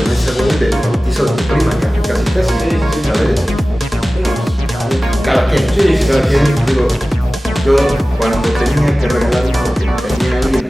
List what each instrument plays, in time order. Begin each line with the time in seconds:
Already playing: ambient pad A#2 A#3
0.06 acid bass A#2, kick, closed hi-hat, crash
0.17 analog synth bass A#1
0.28 acid bass A#3, cross-stick, open hi-hat, ride
0.39 analog synth bass A#1, acid bass G#3, cross-stick, closed hi-hat
0.50 kick, snare, closed hi-hat
0.61 acid bass A#3
0.72 analog synth bass A#1, acid bass C#3, analog polysynth A#3 F4 C#5, open hi-hat, ride
0.83 acid bass A#2, analog synth bass A#2, closed hi-hat
0.94 kick, closed hi-hat
1.05 analog synth bass A#1, acid bass A#3
1.16 acid bass G#3, cross-stick, open hi-hat, ride
1.27 analog synth bass A#2, closed hi-hat
1.38 acid bass A#3, kick, snare, closed hi-hat
1.49 acid bass C#3, analog polysynth A#3 F4 C#5, cross-stick
1.60 analog synth bass A#1, acid bass A#2, open hi-hat, ride
1.71 analog synth bass A#1, cross-stick, closed hi-hat
1.82 acid bass A#3, kick, closed hi-hat
1.93 analog synth bass A#1, acid bass G#3
2.04 kick, cross-stick, open hi-hat, ride
2.15 analog synth bass A#1, acid bass A#3, cross-stick, closed hi-hat
2.26 acid bass C#3, kick, snare, closed hi-hat
2.37 acid bass A#2
2.48 analog synth bass A#1, analog polysynth A#3 F4 C#5, open hi-hat, ride
2.60 analog synth bass A#1, acid bass A#3, closed hi-hat
2.70 acid bass G#3, kick, closed hi-hat
2.82 analog synth bass A#1, analog polysynth A#3 F4 C#5
2.92 acid bass A#3, cross-stick, snare, open hi-hat, ride
3.04 analog synth bass A#1, acid bass C#3, closed hi-hat
3.14 acid bass A#2, kick, snare, closed hi-hat
3.26 cross-stick
3.37 analog synth bass F2, acid bass A#3, open hi-hat, ride
3.48 analog synth bass G#1, acid bass G#3, cross-stick, closed hi-hat
3.59 kick, closed hi-hat
3.70 analog synth bass A#1, acid bass A#3
3.81 acid bass C#3, cross-stick, open hi-hat, ride
3.92 analog synth bass A#1, acid bass A#2, cross-stick, closed hi-hat
4.03 kick, snare, closed hi-hat
4.14 acid bass A#3
4.25 analog synth bass A#1, acid bass G#3, analog polysynth A#3 F4 C#5, open hi-hat, ride
4.36 analog synth bass A#2, closed hi-hat
4.47 acid bass A#3, kick, closed hi-hat
4.58 analog synth bass A#1, acid bass C#3
4.69 acid bass A#2, cross-stick, open hi-hat, ride
4.80 analog synth bass A#2, closed hi-hat
4.91 acid bass A#3, kick, snare, closed hi-hat
5.02 acid bass G#3, analog polysynth A#3 F4 C#5, cross-stick
5.13 analog synth bass A#1, open hi-hat, ride
5.24 analog synth bass A#1, acid bass A#3, cross-stick, closed hi-hat
5.35 acid bass C#3, kick, closed hi-hat
5.46 analog synth bass A#1, acid bass A#2
5.57 kick, cross-stick, open hi-hat, ride
5.68 analog synth bass A#1, acid bass A#3, cross-stick, closed hi-hat
5.79 acid bass G#3, kick, snare, closed hi-hat
6.01 analog synth bass A#1, acid bass A#3, open hi-hat, ride
6.12 analog synth bass A#1, acid bass C#3, closed hi-hat
6.23 acid bass A#2, kick, closed hi-hat
6.35 analog synth bass A#2, analog polysynth A#3 F4 C#5
6.45 acid bass A#3, cross-stick, snare, open hi-hat, ride
6.57 acid bass A#1, analog synth bass A#2, closed hi-hat
6.67 kick, snare, closed hi-hat
6.79 acid bass G#2, cross-stick
6.90 analog synth bass G#1, acid bass A#2, open hi-hat, ride
7.01 analog synth bass G#1, acid bass C3, cross-stick, closed hi-hat
7.12 acid bass B2, kick, closed hi-hat
7.23 analog synth bass B1
7.34 acid bass B3, cross-stick, open hi-hat, ride
7.45 analog synth bass B1, acid bass A3, cross-stick, closed hi-hat
7.56 kick, snare, closed hi-hat
7.67 acid bass B3
7.78 analog synth bass B1, acid bass D3, analog polysynth B3 F#4 D5, open hi-hat, ride
7.89 analog synth bass F#1, acid bass B2, closed hi-hat
8.00 kick, closed hi-hat
8.11 analog synth bass B1, acid bass B3
8.22 acid bass A3, cross-stick, open hi-hat, ride
8.33 analog synth bass F#1, closed hi-hat
8.44 acid bass B3, kick, snare, closed hi-hat
8.55 acid bass D3, analog polysynth B3 F#4 D5, cross-stick
8.66 analog synth bass B1, acid bass B2, open hi-hat, ride
8.77 analog synth bass B1, cross-stick, closed hi-hat
8.88 acid bass B3, kick, closed hi-hat
8.99 analog synth bass B1, acid bass A3
9.10 kick, cross-stick, open hi-hat, ride
9.21 analog synth bass B1, acid bass B3, cross-stick, closed hi-hat
9.32 acid bass D3, kick, snare, closed hi-hat
9.43 acid bass B2
9.54 analog synth bass B1, analog polysynth B3 F#4 D5, open hi-hat, ride
9.65 analog synth bass B1, acid bass B3, closed hi-hat
9.76 acid bass A3, kick, closed hi-hat
9.88 analog synth bass B1, analog polysynth B3 F#4 D5
9.98 acid bass B3, cross-stick, snare, open hi-hat, ride
10.09 analog synth bass B1, acid bass D3, closed hi-hat
10.20 acid bass B2, kick, snare, closed hi-hat
10.31 cross-stick
10.42 analog synth bass F#1, acid bass B3, open hi-hat, ride
10.54 analog synth bass A1, acid bass A3, cross-stick, closed hi-hat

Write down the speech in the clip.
mesa, güey, del bautizo de tu prima, casi casi. Sí, sí, sí. ¿Sabes? sí. Digo, pues está bien. Cada quien. Sí, sí, Cada quien, digo, yo cuando tenía que regalarlo porque tenía alguien